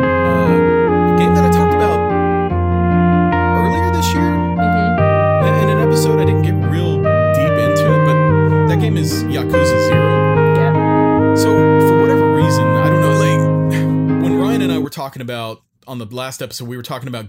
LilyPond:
<<
  \new Staff \with { instrumentName = "Flugelhorn" } { \time 6/8 \key ees \major \tempo 4. = 49 c''8 bes'8 aes'4. g'8 | f'2 r8 f''8 | ees''8 c''8 bes'16 bes'8 r8. ees''8 | d''8 c''8 bes'16 bes'8 r8. c''8~ |
c''8 bes'8 aes'8 bes'4. | c''2 r4 | }
  \new Staff \with { instrumentName = "Pedal steel guitar" } { \time 6/8 \key ees \major aes'2.~ | aes'4 bes'4. r8 | g'2.~ | g'2. |
aes'4 ees'2~ | ees'2~ ees'8 r8 | }
  \new Staff \with { instrumentName = "Harp" } { \time 6/8 \key ees \major f8 bes8 d'4 <bes d' f'>8 f'8 | f8 bes8 d'4 <bes d' f'>8 f'8 | ees8 bes8 ees'4 <bes ees' g'>8 g'8 | ees8 bes8 ees'4 <bes ees' g'>8 g'8 |
ees8 bes8 c'4 <bes c' aes'>8 aes'8 | ees8 bes8 c'4 <bes c' aes'>8 aes'8 | }
  \new Staff \with { instrumentName = "Nylon-string guitar" } { \time 6/8 \key ees \major << { r16 bes16 d'16 f'16 d'16 bes8 bes16 d'16 f'16 d'16 bes16 | r16 bes16 d'16 d'16 d'16 bes8 bes16 d'16 f'16 d'16 bes16 | r16 g16 bes16 g'16 bes16 g8 g16 bes16 g'16 bes16 g16~ | g16 g16 bes16 g'16 bes16 g8 g16 bes16 g'8. |
r16 c'16 ees'16 aes'16 ees'16 c'8 r16 ees'16 aes'16 ees'16 c'16 | r16 c'16 ees'16 aes'16 ees'16 c'8 c'16 ees'16 aes'16 ees'16 c'16 | } \\ { f,8 f8 f,8 f,8 f8 f,8 | f,8 f8 f,8 f,8 f8 f,8 | g,8 ees8 g,8 g,8 ees8 g,8 | g,8 ees8 g,8 g,8 ees8 f,16 g,16 |
aes,8 ees8 ees8 aes,8 ees8 ees8 | aes,8 ees8 ees8 aes,8 ees8 ees8 | } >> }
>>